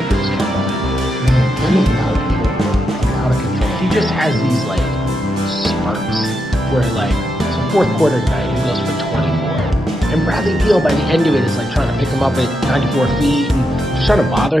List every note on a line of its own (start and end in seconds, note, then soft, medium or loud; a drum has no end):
0.00 0.10 A#4 loud
0.10 0.34 G2 loud
0.10 0.39 C3 loud
0.10 0.39 G3 loud
0.10 0.40 A#3 loud
0.10 0.40 E4 loud
0.10 0.40 A#4 medium
0.10 0.40 C5 medium
0.10 kick medium
0.10 ride medium
0.40 0.68 C3 loud
0.40 0.67 G3 medium
0.40 0.68 A#3 medium
0.40 0.68 E4 loud
0.40 0.68 A#4 loud
0.40 1.32 D5 medium
0.40 snare loud
0.40 ride loud
0.56 0.67 G2 medium
0.68 1.26 C3 medium
0.68 1.26 G3 medium
0.68 1.26 A#3 medium
0.68 1.26 E4 medium
0.68 1.27 A#4 medium
0.68 ride medium
0.84 1.07 C2 medium
0.98 ride medium
1.27 1.39 D2 loud
1.27 1.55 D3 medium
1.27 1.55 F3 medium
1.27 1.56 C4 medium
1.27 1.56 D4 loud
1.27 1.56 A4 medium
1.27 2.71 C5 medium
1.27 kick loud
1.27 ride medium
1.56 1.69 A1 medium
1.56 1.84 D3 medium
1.56 1.84 F3 medium
1.56 1.85 C4 medium
1.56 1.85 D4 loud
1.56 1.85 A4 medium
1.56 ride medium
1.85 2.09 A1 loud
1.85 2.13 D3 medium
1.85 2.14 F3 medium
1.85 2.14 C4 medium
1.85 2.14 D4 loud
1.85 2.14 A4 medium
1.85 kick medium
1.85 ride medium
2.14 2.42 D3 medium
2.14 2.42 F3 medium
2.14 2.43 C4 loud
2.14 2.43 D4 loud
2.14 2.44 A4 loud
2.14 kick medium
2.30 2.42 A1 medium
2.30 kick medium
2.44 3.01 D3 medium
2.44 3.01 F3 medium
2.44 3.01 C4 medium
2.44 3.02 D4 medium
2.44 3.02 A4 medium
2.44 kick medium
2.60 2.82 G2 medium
2.60 snare medium
2.74 kick medium
2.88 snare medium
3.02 3.37 C2 medium
3.02 3.65 C3 medium
3.02 3.61 E3 medium
3.02 3.33 G3 medium
3.02 3.33 D4 medium
3.02 3.32 E4 medium
3.02 kick loud
3.02 closed hi-hat loud
3.32 3.61 G3 medium
3.32 3.62 D4 medium
3.32 3.62 E4 medium
3.32 closed hi-hat medium
3.47 3.70 G2 medium
3.61 3.92 E3 medium
3.61 3.91 G3 medium
3.61 3.91 D4 medium
3.61 3.90 E4 medium
3.61 3.91 A#4 medium
3.61 3.90 D5 medium
3.61 kick medium
3.61 closed hi-hat medium
3.90 4.13 E2 loud
3.90 4.77 C3 medium
3.90 4.18 E3 medium
3.90 4.19 G3 medium
3.90 4.20 D4 medium
3.90 4.20 E4 medium
3.90 4.19 E4 medium
3.90 4.20 C5 medium
3.90 snare loud
3.90 closed hi-hat loud
4.19 4.77 E3 medium
4.19 4.78 G3 medium
4.19 4.78 D4 medium
4.19 4.78 E4 medium
4.19 5.34 C5 medium
4.19 closed hi-hat medium
4.34 4.57 A2 medium
4.50 closed hi-hat medium
4.77 5.12 C2 loud
4.77 5.40 C3 medium
4.77 5.35 E3 medium
4.77 5.08 G3 medium
4.77 5.07 D4 medium
4.77 5.06 E4 medium
4.77 kick loud
4.77 closed hi-hat medium
5.06 5.36 G3 medium
5.06 5.36 D4 medium
5.06 5.37 E4 medium
5.06 closed hi-hat medium
5.23 5.45 G2 medium
5.36 5.66 E3 medium
5.36 5.65 G3 medium
5.36 5.65 D4 medium
5.36 5.65 E4 medium
5.36 closed hi-hat medium
5.65 5.88 E2 loud
5.65 6.52 C3 medium
5.65 5.94 E3 medium
5.65 5.95 G3 medium
5.65 5.96 D4 medium
5.65 5.96 E4 medium
5.65 snare loud
5.65 closed hi-hat medium
5.94 6.52 E3 medium
5.94 6.53 G3 medium
5.94 6.53 D4 medium
5.94 6.53 E4 medium
5.94 6.23 G5 medium
5.94 closed hi-hat medium
6.08 6.31 A2 medium
6.24 6.52 A5 medium
6.24 closed hi-hat medium
6.52 6.87 C2 medium
6.52 7.15 C3 medium
6.52 7.10 E3 medium
6.52 6.83 G3 medium
6.52 6.82 D4 medium
6.52 6.82 E4 loud
6.52 6.82 G5 medium
6.52 kick loud
6.52 closed hi-hat medium
6.82 7.11 G3 medium
6.82 7.11 D4 medium
6.82 7.12 E4 medium
6.82 7.11 E5 medium
6.82 closed hi-hat medium
6.96 7.19 G2 medium
7.10 7.40 E3 medium
7.10 7.40 G3 medium
7.10 7.39 D4 medium
7.10 7.39 E4 medium
7.10 7.40 C5 medium
7.10 kick medium
7.10 closed hi-hat medium
7.40 7.63 E2 loud
7.40 7.99 C3 medium
7.40 7.68 E3 medium
7.40 7.68 G3 medium
7.40 7.69 D4 medium
7.40 7.69 E4 medium
7.40 7.69 D5 medium
7.40 snare loud
7.40 closed hi-hat medium
7.69 8.26 E3 medium
7.69 8.27 G3 medium
7.69 8.28 D4 medium
7.69 8.28 E4 medium
7.69 7.98 C5 medium
7.69 closed hi-hat medium
7.84 8.06 A2 medium
7.98 8.28 A4 medium
7.98 closed hi-hat medium
8.27 8.61 C2 loud
8.27 8.85 C3 medium
8.27 8.83 E3 medium
8.27 8.57 G3 medium
8.27 8.56 D4 loud
8.27 8.54 E4 medium
8.27 8.56 E4 medium
8.27 kick loud
8.27 closed hi-hat medium
8.55 8.84 G3 medium
8.55 8.85 D4 medium
8.55 9.69 E4 loud
8.55 8.85 E4 medium
8.55 closed hi-hat medium
8.71 8.94 G2 medium
8.85 9.14 E3 medium
8.85 9.14 G3 medium
8.85 9.13 D4 medium
8.85 9.13 E4 medium
8.85 closed hi-hat medium
9.14 9.37 E2 loud
9.14 9.73 C3 medium
9.14 9.42 E3 medium
9.14 9.43 G3 medium
9.14 9.43 D4 medium
9.14 9.44 E4 medium
9.14 high tom medium
9.29 high tom medium
9.43 10.00 E3 medium
9.43 10.00 G3 medium
9.43 10.01 D4 medium
9.43 10.01 E4 medium
9.58 9.81 C2 medium
9.58 mid tom medium
9.73 kick medium
9.87 snare medium
10.01 10.36 A#1 loud
10.01 10.59 A#2 medium
10.01 10.31 F3 medium
10.01 10.31 A#3 medium
10.01 10.30 C4 medium
10.01 10.31 A5 loud
10.01 kick loud
10.01 closed hi-hat medium
10.30 10.60 F3 medium
10.30 10.60 A#3 medium
10.30 10.61 C4 medium
10.30 10.60 A#5 medium
10.30 closed hi-hat medium
10.44 10.67 F2 medium
10.60 10.89 A#2 medium
10.60 10.89 F3 medium
10.60 10.88 A#3 medium
10.60 10.88 C4 medium
10.60 10.89 A5 medium
10.60 kick medium
10.60 closed hi-hat medium
10.89 11.11 D2 medium
10.89 11.16 A#2 medium
10.89 11.18 F3 medium
10.89 11.17 A#3 medium
10.89 11.18 C4 medium
10.89 11.18 G5 medium
10.89 snare loud
10.89 closed hi-hat medium
11.17 11.74 A#2 medium
11.17 11.76 F3 medium
11.17 11.76 A#3 medium
11.17 11.77 C4 medium
11.17 11.47 A5 medium
11.17 closed hi-hat medium
11.34 11.56 G2 medium
11.48 11.76 G5 medium
11.48 closed hi-hat medium
11.75 12.10 A#1 loud
11.75 12.31 A#2 medium
11.75 12.06 F3 medium
11.75 12.04 A#3 medium
11.75 12.04 C4 loud
11.75 kick loud
11.75 closed hi-hat medium
11.80 12.06 E5 loud
12.04 12.33 F3 medium
12.04 12.33 A#3 medium
12.04 12.34 C4 medium
12.04 12.34 G5 medium
12.04 closed hi-hat medium
12.20 12.42 F2 medium
12.33 12.63 A#2 medium
12.33 12.63 F3 medium
12.33 12.62 A#3 medium
12.33 12.62 C4 medium
12.33 closed hi-hat medium
12.38 12.64 E5 medium
12.62 12.86 D2 medium
12.62 12.91 A#2 medium
12.62 12.92 F3 medium
12.62 12.92 A#3 medium
12.62 12.93 C4 medium
12.62 12.92 D5 medium
12.62 snare loud
12.62 closed hi-hat medium
12.91 13.48 A#2 medium
12.91 13.49 F3 medium
12.91 13.49 A#3 medium
12.91 13.50 C4 medium
12.91 13.49 A#4 loud
12.91 closed hi-hat medium
13.07 13.29 F#1 medium
13.21 closed hi-hat medium
13.49 13.84 F1 medium
13.49 14.37 F2 medium
13.49 14.06 C3 medium
13.49 13.80 F3 medium
13.49 13.79 A3 medium
13.49 13.78 C4 loud
13.49 kick loud
13.49 closed hi-hat medium
13.78 14.07 F3 medium
13.78 14.08 A3 medium
13.78 14.08 C4 medium
13.78 14.51 G5 loud
13.78 closed hi-hat medium
13.93 14.16 C2 medium
14.07 14.36 C3 medium
14.07 14.36 F3 medium
14.07 14.36 A3 medium
14.07 14.35 C4 medium
14.07 kick medium
14.07 closed hi-hat medium
14.36 14.51 A1 loud
14.36 14.51 F2 medium
14.36 14.51 C3 medium
14.36 14.51 F3 medium
14.36 14.51 A3 medium
14.36 14.51 C4 medium
14.36 snare loud
14.36 closed hi-hat loud